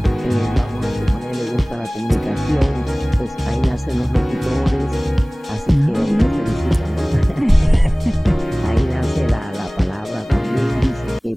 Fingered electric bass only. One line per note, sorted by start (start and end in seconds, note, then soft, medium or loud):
0.06 0.14 G#1 loud
0.31 0.40 G#2 medium
0.44 0.88 G#1 medium
0.95 1.04 G#1 medium
2.10 2.19 C#2 loud
2.36 2.45 G#1 medium
2.49 2.94 C#2 medium
3.01 3.09 C#2 medium
3.39 3.96 C#2 loud
4.03 4.12 C#2 medium
4.16 4.25 C#2 loud
4.41 4.50 G#1 medium
4.54 4.98 C#2 medium
5.05 5.14 C#2 medium
6.22 6.30 D#2 loud
6.46 6.55 A#1 medium
6.59 7.04 D#2 medium
7.11 7.19 D#2 medium
7.49 8.06 D#2 loud
8.13 8.22 D#2 medium
8.25 8.34 D#2 medium
8.51 8.60 A#1 medium
8.64 9.09 D#2 medium
9.16 9.24 D#2 medium
10.31 10.40 A#1 loud
10.57 10.66 A#2 medium
10.70 11.14 A#1 medium